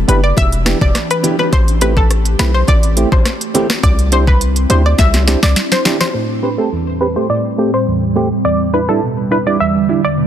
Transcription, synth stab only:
0.08 B3 D4 E4 G4
0.65 B3 D4 E4 G4
1.23 B3 D4 E4 G4
1.81 A3 C4 E4 G4
2.39 A3 C4 E4 G4
2.97 A3 C4 E4 G4
3.54 A3 C4 E4 G4
4.12 C4 D4 E4 G4
4.70 C4 D4 E4 G4
5.27 C4 D4 E4 G4
5.85 C4 D4 E4 G4
6.14 A2
6.43 C4 G4
6.58 A3 C4 G4
6.72 E2
7.01 C4 G4
7.16 A3 C4 G4
7.29 A2
7.58 A3 C4 G4
7.87 E2
8.15 A3 C4 G4
8.45 E2
8.73 D4 E4
8.89 G3 D4 E4
9.03 B2
9.31 D4 E4
9.46 G3 D4 E4
9.60 E2
9.89 G3 D4 E4
10.18 B2

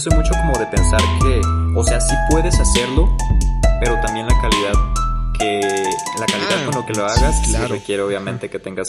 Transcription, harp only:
0.11 E5
0.32 G#5
0.55 A5
0.77 B5
0.99 C6
1.21 D6
1.43 E6
1.87 E5
2.09 G#5
2.31 A5
2.53 B5
3.19 A5
3.64 E5
3.86 G#5
4.08 A5
4.30 B5
4.52 C6
4.74 D6
4.96 E6
5.40 F5
5.62 G#5
5.85 A5
6.06 B5
6.72 A5
7.16 A5

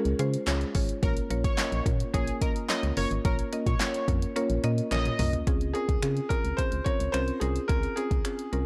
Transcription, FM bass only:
0.05 C#2
0.19 C#3
0.47 C#2
0.75 G#1
1.03 A#1
1.30 A#1
1.72 A#1
1.86 A#2
2.14 A#1
2.83 C#2
2.97 F#1
3.11 G#1
3.25 A#1
3.66 A#2
4.08 F2
4.50 A#1
4.64 A#2
4.92 A#1
5.19 C2
5.47 C#2
5.89 C#2
6.03 C#3
6.44 C#2
6.72 C#2
7.00 C#2
7.14 C2
7.42 C2
7.69 C#2
8.11 C#2
8.53 C2

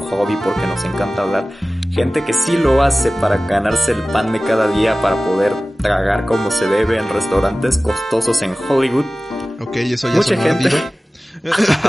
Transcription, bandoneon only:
0.06 G4 A#4
0.23 D#4 G4
0.40 F4 A4
0.57 G4 A#4
0.75 A4 C5
0.93 G4 A#4
2.13 F4 A4
2.31 A4 C5
2.47 A#4 D5
2.65 A4 C5
2.83 G4 A#4
2.98 F4 A4
3.70 A#4 D5
3.90 C5 D#5
4.07 A#4 D5
4.25 A4 C5
4.42 G4 A#4
4.59 D#4 G4
6.31 G4 A#4
6.49 A#4 D5
6.64 A4 C5
6.82 F4 A#4
6.88 A4
6.97 G4 A#4
7.88 A4 C5
8.15 A4 C5
8.24 C5 E5
8.50 A#4 D5
8.57 D5
8.61 A4 C5
8.78 G4 A#4
10.03 C5 E5
10.26 C5 E5
10.38 E5 G5
10.62 D5 F5
10.73 C5 E5

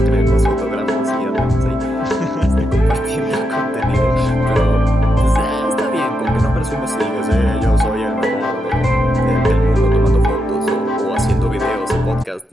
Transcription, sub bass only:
Already playing: A1
0.27 A1
1.37 E1
1.50 E1
2.42 C2
2.72 A1
3.82 E1
4.56 A1
5.17 A1
6.27 E1
6.40 E1
7.31 C2
7.62 A1
8.72 E1
9.45 A1
10.07 A1
11.17 E1
11.29 E1
11.90 E1

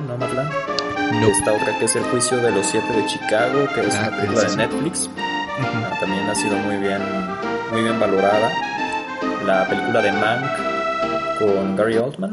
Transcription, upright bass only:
Already playing: D2
0.19 C#2
0.65 B1
1.10 A#1
1.56 A1
2.01 G1
2.45 F1
2.90 A#1
3.35 A1
3.81 C2
4.10 muted upright bass stroke
4.26 D2
4.70 F#2
5.14 G2
5.61 D#2
6.06 F2
6.50 D2
6.95 C2
7.41 A#1
7.86 A1
8.30 G1
8.75 F1
9.20 G1
9.66 A1
10.11 A#1
10.55 C2
11.01 D2
11.47 E2
11.92 G2

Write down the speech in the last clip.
Nomadland. Nope. Esta otra que es El juicio de los siete de Chicago, que es Ah, una película de sí. Netflix. Ah, también ha sido muy bien, muy bien valorada. La película de Mank con Gary Oldman,